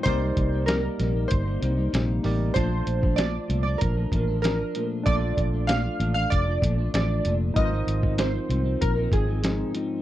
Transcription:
<<
  \new Staff \with { instrumentName = "Synth keys" } { \time 4/4 \key bes \major \tempo 4 = 96 c''4 bes'4 c''4. r8 | c''4 d''8. d''16 bes'4 bes'8. r16 | d''4 f''8. f''16 d''4 d''8. r16 | ees''4 c''4 bes'8 aes'4 r8 | }
  \new Staff \with { instrumentName = "Tine electric piano" } { \time 4/4 \key bes \major <ees' g' bes' d''>2.~ <ees' g' bes' d''>8 <ees' g' bes' d''>8 | <d' f' c'' a''>1 | <d' f' a' d''>1 | <ees' f' bes' ces'' c''>1 | }
  \new Staff \with { instrumentName = "Clean electric guitar" } { \time 4/4 \key bes \major <c g bes ees'>16 <g bes ees'>8 <g bes ees'>16 <c g bes ees'>16 <g bes ees'>16 <c g bes ees'>16 <g bes ees'>8 <g bes ees'>16 <c g bes ees'>16 <g bes ees'>16 <c g bes ees'>8 <c g bes ees'>8 | <bes, f a d'>16 <f a d'>8 <f a d'>16 <bes, f a d'>16 <f a d'>16 <bes, f a d'>16 <f a d'>8 <f a d'>16 <bes, f a d'>16 <f a d'>16 <f d'>8 <bes, f a d'>8 | <bes, f a d'>16 <f a>8 <f a d'>16 <bes, f a d'>16 <f a d'>16 <bes, f a d'>16 <f a d'>8 <f a d'>16 <bes, f a d'>16 <f a d'>16 <f a d'>8 <bes, f a d'>8 | <aes, f c' ees'>16 <f c' ees'>8 <f c' ees'>16 <aes, f c' ees'>16 <f c'>16 <aes, f c' ees'>16 <f c' ees'>8 <f c' ees'>16 <aes, f c' ees'>16 <f c' ees'>16 <aes, f c' ees'>8 <aes, f c' ees'>8 | }
  \new Staff \with { instrumentName = "Fingered electric bass" } { \clef bass \time 4/4 \key bes \major c,8 c,4 bes,,8 g,,8 c,8 bes,,8 a,,8 | bes,,8 bes,,4 c,8 bes,,8 a,,4 r8 | bes,,8 bes,,4 a,,8 f,,8 bes,,8 a,,8 f,,8 | aes,,8 aes,,4 c,8 bes,,8 aes,,4 r8 | }
  \new DrumStaff \with { instrumentName = "Drums" } \drummode { \time 4/4 <hh bd>8 <hh bd>8 <hh sn>8 <hh sn>8 <hh bd>8 hh8 <hh sn>8 hho8 | <hh bd>8 hh16 bd16 <hh sn>8 hh8 <hh bd>8 <hh bd>8 <hh sn>8 hh8 | <hh bd>8 <hh bd>8 <hh sn>8 hh8 <hh bd>8 <hh bd>8 <hh sn>8 hh8 | <hh bd>8 hh16 bd16 <hh sn>8 hh8 <hh bd>8 <hh bd>8 <hh sn>8 hh8 | }
>>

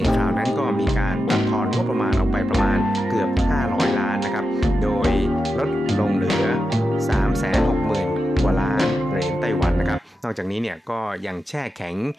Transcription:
<<
  \new Staff \with { instrumentName = "FM electric piano" } { \time 6/8 \key ees \lydian \tempo 4. = 48 <a c' ees' g'>4. <bes c' ees' ges'>4. | <bes c' f' a''>4. <bes c' f' g'>4. | <bes des' f' g'>4. <g des' f' bes'>4. | <c' d' f' a'>4. <c' d' f' c''>4. | }
  \new Staff \with { instrumentName = "Clean electric guitar" } { \time 6/8 \key ees \lydian a,16 g16 ees'16 g16 c'16 g16 aes16 c'16 bes'16 c'16 ges'16 c'16 | g16 c'16 bes'16 c'16 f'16 c'16 g16 c'16 bes'16 c'16 f'16 c'16 | ees16 des'16 g'16 des'16 f'16 des'16 ees16 des'16 g'16 des'16 f'16 des'16 | d16 c'16 a'16 c'16 f'16 c'16 d16 c'16 a'16 c'16 f'16 c'16 | }
  \new Staff \with { instrumentName = "Cello" } { \clef bass \time 6/8 \key ees \lydian a,4 c8 aes,8 bes,8 ges,8 | g,4 f,4. d,8 | ees,4 g,4 a,8 des,8 | d,4 c,4. e,8 | }
  \new DrumStaff \with { instrumentName = "Drums" } \drummode { \time 6/8 <hh bd>8 hh8 <hh bd>8 <hh sn>8 hh8 <hh bd>8 | <hh bd>8 hh8 <hh bd>8 <hh sn>8 hh8 <hh bd>8 | <hh bd>8 hh8 hh8 <hh sn>8 hh8 <hh bd>8 | <hh bd>8 hh8 <hh bd>8 <hh sn>8 hh8 <hh bd>8 | }
>>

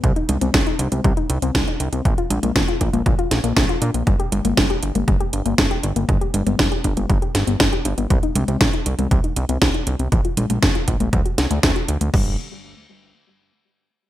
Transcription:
<<
  \new Staff \with { instrumentName = "Synth arpeggio sound" } { \time 4/4 \key g \minor \tempo 4 = 119 g16 ees'16 d'16 c'16 g16 ees'16 d'16 c'16 g16 ees'16 d'16 c'16 g16 ees'16 d'16 c'16 | f16 f'16 d'16 bes16 f16 f'16 d'16 bes16 f16 f'16 d'16 bes16 f16 f'16 d'16 bes16 | g16 g'16 d'16 bes16 g16 g'16 d'16 bes16 g16 g'16 d'16 bes16 g16 g'16 d'16 bes16 | g16 g'16 d'16 b16 g16 g'16 d'16 b16 g16 g'16 d'16 b16 g16 g'16 d'16 b16 |
g16 ees'16 d'16 c'16 g16 ees'16 d'16 c'16 g16 ees'16 d'16 c'16 g16 ees'16 d'16 c'16 | f16 f'16 d'16 bes16 f16 f'16 d'16 bes16 fis16 fis'16 d'16 a16 fis16 fis'16 d'16 a16 | g8 r2. r8 | }
  \new Staff \with { instrumentName = "Analog synth bass" } { \clef bass \time 4/4 \key g \minor c,16 r16 c,16 c,16 bes,,16 r16 c,16 c,16 c,16 r16 c,16 c,16 c,16 r16 c,16 c,16 | bes,,16 r16 bes,,16 bes,,16 f,,16 r16 bes,,16 bes,,16 bes,,16 r16 bes,,16 bes,,16 bes,,16 r16 bes,16 bes,,16 | g,,16 r16 g,,16 g,,16 f,,16 r16 g,,16 g,,16 g,,16 r16 g,,16 g,,16 g,,16 r16 g,,16 g,,16 | g,,16 r16 g,,16 g,,16 f,,16 r16 g,,16 g,,16 g,,16 r16 g,,16 g,,16 g,,16 r16 g,,16 g,,16 |
c,16 r16 c,16 c,16 bes,,16 r16 c,16 c,16 c,16 r16 c,16 c,16 c,16 r16 c,16 c,16 | bes,,16 r16 bes,,16 bes,,16 f,,16 r16 bes,,16 bes,,16 d,16 r16 c,16 d,16 d,16 r16 d,16 d,16 | g,,8 r2. r8 | }
  \new DrumStaff \with { instrumentName = "Drums" } \drummode { \time 4/4 <hh bd>16 hh16 <cgho hh>16 <cgho hh>16 <hh bd sn>16 hh16 hh16 <cgho hh>16 <hh bd>16 hh16 hh16 hh16 <hh bd sn>16 hh16 hh16 hh16 | <hh bd>16 hh16 <cgho hh>16 <cgho hh>16 <hh bd sn>16 hh16 <hh bd>16 <cgho hh>16 <hh bd>16 hh16 <hh sn>16 hh16 <hh bd sn>16 hh16 hh16 hh16 | <hh bd>16 hh16 <cgho hh>16 <cgho hh>16 <hh bd sn>16 hh16 hh16 <cgho hh>16 <hh bd>16 hh16 hh16 hh16 <hh bd sn>16 hh16 hh16 hh16 | <hh bd>16 hh16 <cgho hh>16 <cgho hh>16 <hh bd sn>16 hh16 <hh bd>16 <cgho hh>16 <hh bd>16 hh16 <hh sn>16 hh16 <hh bd sn>16 hh16 hh16 hh16 |
<hh bd>16 hh16 <cgho hh>16 <cgho hh>16 <hh bd sn>16 hh16 hh16 <cgho hh>16 <hh bd>16 hh16 hh16 hh16 <hh bd sn>16 hh16 hh16 hh16 | <hh bd>16 hh16 <cgho hh>16 <cgho hh>16 <hh bd sn>16 hh16 <hh bd>16 <cgho hh>16 <hh bd>16 hh16 <hh sn>16 hh16 <hh bd sn>16 hh16 hh16 hh16 | <cymc bd>4 r4 r4 r4 | }
>>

